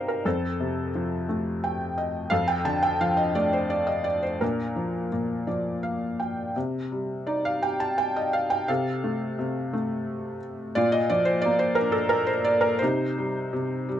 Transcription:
Already playing: C3 G3 D#4 G4 A#4 C5 D5 D#5 F5 G5
0.08 A#4
0.25 F2 C4 A4
0.60 C3
0.95 F3
1.29 A3
1.64 G5
1.98 D#5
2.30 F2 A4 F5
2.48 G5
2.65 D3 A5
2.83 G5
3.01 F3 F5
3.17 D#5
3.35 A3 D5
3.53 C5
3.70 D5
3.87 D#5
4.04 D5
4.23 C5
4.41 A#2 D4 A#4
4.76 F3
5.12 A#2
5.47 F3 D5
5.83 F5
6.20 G5
6.56 C3
6.92 G3
7.27 D#4 D5
7.45 F5
7.62 G4 G5
7.80 A5
7.98 G5
8.16 D#5
8.33 F5
8.50 G5
8.68 C3 A4 F5
9.04 A3
9.39 C3
9.73 A3
10.75 A#2 F4 D5
10.92 D#5
11.10 F3 D5
11.25 C5
11.42 A#3 D5
11.59 C5
11.75 D4 A#4
11.92 A4
12.09 A#4
12.27 C5
12.45 D5
12.61 A#4
12.79 C3 C5
12.83 D#4
13.18 G3
13.53 C3
13.89 G3

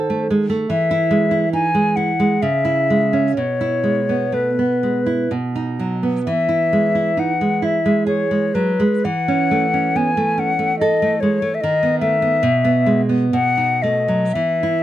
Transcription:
Already playing: D#3 A4 C5
0.10 A3
0.30 G#3
0.50 A3
0.70 E3 E5
0.91 E4
1.11 G#3
1.31 E4
1.53 D#4 G#5
1.75 G#3
1.96 E4 F#5
2.20 G#3
2.42 C#3 E5
2.65 E4
2.90 G#3
3.13 C#4
3.36 B2 C#5
3.61 E4
3.84 G#3
4.09 B3
4.32 A3 B4
4.59 B3
4.83 G#3
5.06 E4
5.31 B2
5.55 D#4
5.80 F#3
6.03 B3
6.26 E3 E5
6.49 E4
6.73 G#3
6.95 E4
7.17 D#4 F#5
7.41 G#3
7.62 E4 E5
7.86 G#3
8.07 G#4 C#5
8.31 G#3
8.54 F#3 B4
8.80 G#3
9.05 E3 F#5
9.28 C#4
9.51 A3
9.74 C#4
9.96 B3 G#5
10.17 A3
10.38 C#4 F#5
10.59 A3
10.79 A4 D#5
11.02 A3
11.20 G#3 C#5
11.42 A3
11.55 E5
11.61 D#3 D#5
11.83 B3
12.00 A3 E5
12.22 B3
12.43 B2
12.64 B3
12.86 G#3
13.09 B3
13.32 B2 F#5
13.57 D#4
13.82 A3 D#5
14.08 F#3
14.33 E3 E5
14.63 E4

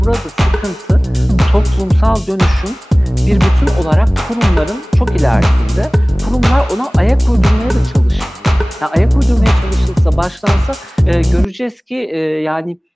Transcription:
0.03 F#1, closed hi-hat, shaker
0.14 clap, open hi-hat, shaker
0.29 closed hi-hat, shaker
0.39 F#1, kick, clap, closed hi-hat, shaker
0.54 cross-stick, shaker
0.64 open hi-hat, shaker
0.79 shaker
0.90 B1, kick, closed hi-hat, shaker
1.04 closed hi-hat, shaker
1.15 open hi-hat, shaker
1.29 B1, mid tom, shaker
1.40 kick, clap, closed hi-hat, shaker
1.55 shaker
1.65 B1, open hi-hat, shaker
1.80 closed hi-hat, shaker
1.90 kick, closed hi-hat, shaker
2.05 F#1, closed hi-hat, shaker
2.15 open hi-hat, shaker
2.30 closed hi-hat, shaker
2.41 F#1, kick, clap, closed hi-hat, shaker
2.56 shaker
2.66 open hi-hat, shaker
2.81 shaker
2.91 B1, kick, closed hi-hat, shaker
3.06 closed hi-hat, shaker
3.17 open hi-hat, shaker
3.31 B1, mid tom, shaker
3.42 kick, clap, closed hi-hat, shaker
3.57 shaker
3.67 B1, cross-stick, open hi-hat, shaker
3.82 closed hi-hat, shaker
3.92 kick, closed hi-hat, shaker
4.06 F#1, closed hi-hat, shaker
4.17 clap, open hi-hat, shaker
4.32 closed hi-hat, shaker
4.42 F#1, kick, clap, closed hi-hat, shaker
4.57 cross-stick, shaker
4.68 open hi-hat, shaker
4.83 shaker
4.93 B1, kick, closed hi-hat, shaker
5.07 cross-stick, closed hi-hat, shaker
5.18 open hi-hat, shaker
5.33 B1, mid tom, shaker
5.43 kick, clap, closed hi-hat, shaker
5.59 shaker
5.69 B1, open hi-hat, shaker
5.83 closed hi-hat, shaker
5.94 kick, cross-stick, closed hi-hat, shaker
6.08 F#1, closed hi-hat, shaker
6.19 open hi-hat, shaker
6.34 closed hi-hat, shaker
6.44 B1, kick, clap, closed hi-hat, shaker
6.59 shaker
6.69 open hi-hat, shaker
6.84 closed hi-hat, shaker
6.94 B1, kick, closed hi-hat, shaker
7.09 closed hi-hat, shaker
7.20 open hi-hat, shaker
7.34 B1, mid tom, shaker
7.45 kick, clap, closed hi-hat, shaker
7.60 shaker
7.70 B1, cross-stick, open hi-hat, shaker
7.85 closed hi-hat, shaker
7.95 kick, closed hi-hat, shaker
8.10 F#1, closed hi-hat, shaker
8.21 clap, open hi-hat, shaker
8.35 closed hi-hat, shaker
8.46 F#1, kick, clap, closed hi-hat, shaker
8.60 cross-stick, shaker
8.71 open hi-hat, shaker
8.86 shaker
8.96 B1, kick, closed hi-hat, shaker
9.11 closed hi-hat, shaker
9.22 open hi-hat, shaker
9.36 B1, mid tom, shaker
9.47 kick, clap, closed hi-hat, shaker
9.62 shaker
9.72 B1, open hi-hat, shaker
9.87 closed hi-hat, shaker
9.97 kick, closed hi-hat, shaker
10.12 F#1, closed hi-hat, shaker
10.22 open hi-hat, shaker
10.37 closed hi-hat, shaker
10.48 F#1, kick, clap, closed hi-hat, shaker
10.63 shaker
10.73 open hi-hat, shaker
10.88 shaker
10.98 B1, kick, closed hi-hat, shaker
11.13 closed hi-hat, shaker
11.23 open hi-hat, shaker
11.38 B1, mid tom, shaker

